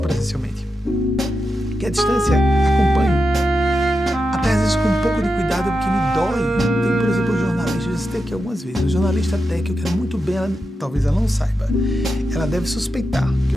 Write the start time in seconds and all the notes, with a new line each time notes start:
Already playing: C#4 F4 F#4 A#4 C5 C#5 D#5
0.09 G#1, brush sweep, snare
0.85 A#3 C4 D#4 F#4
1.19 brush sweep, snare, hi-hat pedal
1.98 G#4
2.26 C#2 G#3 C4 D#4 F4, brush sweep
2.32 G4
3.07 F4
3.34 brush sweep, snare, hi-hat pedal
4.06 snare
4.13 C4
4.42 G#1, brush sweep, snare
4.47 D#4
5.22 F4
5.51 brush sweep, snare, hi-hat pedal
5.56 C4
6.31 A#3
6.55 A#1 G#3 C4, brush sweep, snare
6.63 C#4 F4
7.67 brush sweep, snare, hi-hat pedal
8.42 muted upright bass stroke
8.75 D#2 G3 B3 C#4 F#4, brush sweep, snare
9.85 brush sweep, snare, hi-hat pedal
10.61 muted upright bass stroke
10.95 G#1, brush sweep
11.69 A#3 C4 D#4
11.74 G4
12.05 brush sweep, snare, hi-hat pedal
13.13 C2, brush sweep, snare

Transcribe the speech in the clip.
presencialmente. Que à distância acompanho. Até às vezes com um pouco de cuidado, porque me dói. Tem, por exemplo, um jornalista, já citei aqui algumas vezes, uma jornalista até que eu quero muito bem, ela, talvez ela não saiba. Ela deve suspeitar que